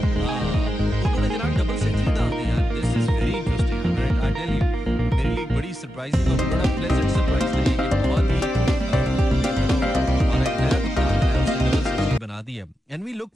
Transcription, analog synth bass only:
X:1
M:4/4
L:1/16
Q:1/4=118
K:Cm
V:1 name="Analog synth bass" clef=bass
z E,,, z E,,, z2 A,,, A,,, z A,,, z E,, z2 A,,, A,,, | z B,,, z B,,, z2 B,,, B,, z B,,, z B,,, z2 F,, B,,, | z A,,, z A,,, z2 B,,, B,,, z B,,, z B,,, z4 | z C,, z C,, z2 C,, G,,, z C,, z C,, z2 G,,, C,, |
z C,, z B,,, z2 C,, C,, z C,, z G,,, z2 C,, C,, | z C,, z C,, z2 C,, G,,, z C,, z C,, z2 G,,, C,, |]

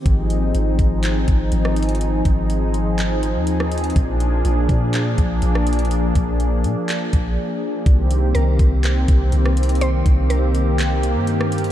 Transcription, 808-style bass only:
X:1
M:4/4
L:1/16
Q:1/4=123
K:Cm
V:1 name="808-style bass" clef=bass
A,,,4 A,,,2 A,,,4 A,,,2 A,,,4- | A,,,2 A,,,8- A,,, E,,4- E,, | B,,,4 B,,,2 B,,4 B,,,2 B,,,4- | B,,,2 B,,,4 B,, z3 B,,,2 z4 |
C,,4 C,,2 C,,4 C,,2 C,,4- | C,,2 C,,8- C,, G,,4- G,, |]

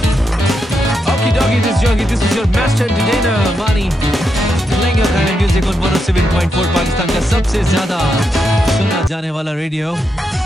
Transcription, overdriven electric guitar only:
X:1
M:4/4
L:1/16
Q:"Swing 16ths" 1/4=132
K:Amix
V:1 name="Overdriven electric guitar"
A, z2 G, z2 C C z E4 A, C z | A, z2 G, z2 C C z E4 A, C z | E, z2 D, z2 ^G, G, z B,4 E, G, z | E, z2 D, z2 ^G, G, z B,4 E, G, z |
A, z2 G, z2 C C z E4 A, C z |]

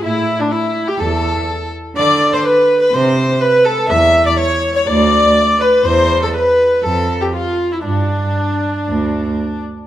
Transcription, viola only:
X:1
M:4/4
L:1/16
Q:1/4=123
K:Am
V:1 name="Viola"
E3 D E3 G A6 z2 | d3 c B3 B c4 B2 A2 | _f3 d _d3 d =d6 B2 | c3 A B4 A3 G F3 E |
D12- D2 z2 |]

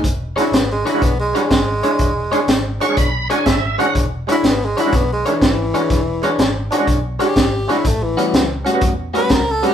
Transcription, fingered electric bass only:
X:1
M:4/4
L:1/8
Q:"Swing" 1/4=123
K:Emix
V:1 name="Fingered electric bass" clef=bass
E,,,2 G,,,2 B,,,2 G,,,2 | E,,,2 G,,,2 B,,,2 G,,,2 | E,,,2 G,,,2 B,,,2 G,,,2 | E,,,2 G,,,2 B,,,2 G,,,2 |
A,,,2 C,,2 E,,2 C,,2 |]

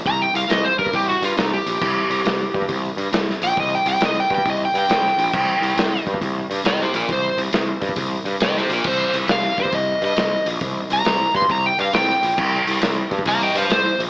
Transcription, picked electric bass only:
X:1
M:4/4
L:1/8
Q:"Swing" 1/4=136
K:Cm
V:1 name="Picked electric bass" clef=bass
C,, C,, C,, G,, C,, G,, C,, B,,, | C,, C,, C,, G,, C,, G,, C,, B,,, | C,, C,, C,, G,, C,, G,, C,, B,,, | C,, C,, C,, G,, C,, G,, C,, B,,, |
C,, C,, C,, G,, C,, G,, C,, B,,, | C,, C,, C,, G,, C,, G,, C,, B,,, | C,, C,, C,, G,, C,, G,, C,, B,,, | C,, C,, C,, G,, C,, G,, C,, B,,, |]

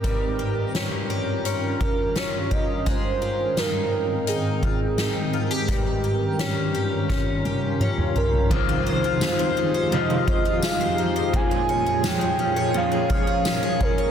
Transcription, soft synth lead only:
X:1
M:4/4
L:1/8
Q:1/4=85
K:Fm
V:1 name="Soft synth lead"
B3 z2 B d e | c2 B2 A4 | G6 z B | c4 e2 f2 |
a2 g2 f3 B |]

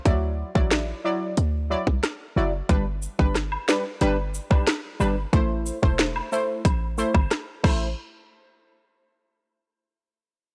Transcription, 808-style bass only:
X:1
M:4/4
L:1/16
Q:1/4=91
K:Am
V:1 name="808-style bass" clef=bass
D,,3 A,,,3 z2 D,,3 C,, z2 ^F,,,2 | G,,,3 G,,,3 z2 G,,,3 B,,, z2 G,,,2 | A,,,3 E,,,3 z2 A,,,3 G,,, z2 A,,,2 | z16 |]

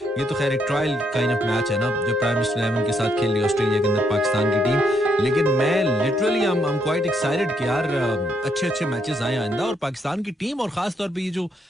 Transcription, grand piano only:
X:1
M:3/4
L:1/16
Q:1/4=111
K:Ab
V:1 name="Grand piano"
z A c z e E z e E z F A | z A c z e E z e E z F A | z G A z c E z c E z F G | z G A z c E z c E z F G |
z A c z e E z e E z F A | z A c z e E z e E z F A |]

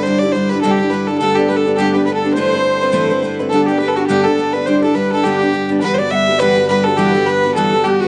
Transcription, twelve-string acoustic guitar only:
X:1
M:4/4
L:1/8
Q:"Swing" 1/4=208
K:Em
V:1 name="Twelve-string acoustic guitar"
[C,G,DEG] [DEG] [G,DEG] [DEG] [C,G,DEG] [DEG] [G,DEG] [DEG] | [G,,D,A,B,DG] [A,B,DG] [A,B,DG] [A,B,DG] [G,,D,A,B,DG] [A,B,DG] [A,B,DG] [A,B,DG] | [A,,E,A,CEB] [A,CEB] [A,CEB] [A,CEB] [A,,E,A,CEB] [A,CEB] [A,CEB] [A,CEB] | [G,,D,A,B,DG] [A,B,DG] [A,B,DG] [A,B,DG] [G,,D,A,B,DG] [B,DG] [A,B,DG] [A,B,DG] |
[C,G,DEG] [DEG] [G,DEG] [DEG] [G,,D,G,B,DG] [G,B,DG] [G,B,DG] [G,B,DG] | [E,G,B,FG] [B,FG] [G,B,FG] [B,FG] [E,G,B,FG] [B,FG] [G,B,FG] [B,FG] | [E,G,B,FG] [B,FG] [G,B,FG] [B,FG] [E,G,B,FG] [B,FG] [G,B,FG] [B,FG] |]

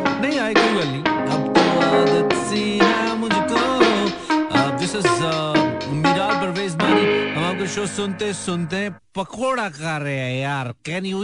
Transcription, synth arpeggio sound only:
X:1
M:9/8
L:1/8
Q:3/8=80
K:Abmix
V:1 name="Synth arpeggio sound"
D2 F2 E2 D D2 | F2 F2 E F F2 E | D2 F2 E2 D D2 | [A,CEA]8- [A,CEA] |]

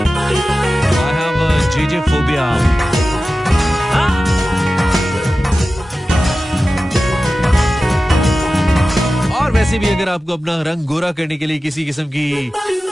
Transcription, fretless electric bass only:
X:1
M:7/8
L:1/16
Q:1/4=104
K:Cblyd
V:1 name="Fretless electric bass" clef=bass
D,,3 D,,6 A,,,3 D,, z | E,,2 z E,,2 z4 z E,,2 z D,, | G,,3 G,,6 D,, z4 | =B,,,2 z ^F,,3 B,,,3 ^A,,,3 B,,, z |
=B,,,2 z ^F,,3 B,,,3 ^A,,,3 B,,, z |]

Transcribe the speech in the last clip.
I have J J phobia वैसे भी अगर आपको अपना रंग गोरा करने के लिए किसी किस्म की